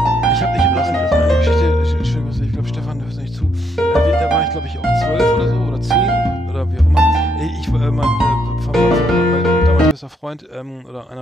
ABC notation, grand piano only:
X:1
M:4/4
L:1/8
Q:1/4=169
K:Bb
V:1 name="Grand piano"
a g f g f e d c | B4 z4 | z4 z B d f | g3 f e B z2 |
z g f z4 a | g z4 c' b z | z [F,FB] [D,Dd] [F,FB]2 [F,FB]2 [E,Ee] |]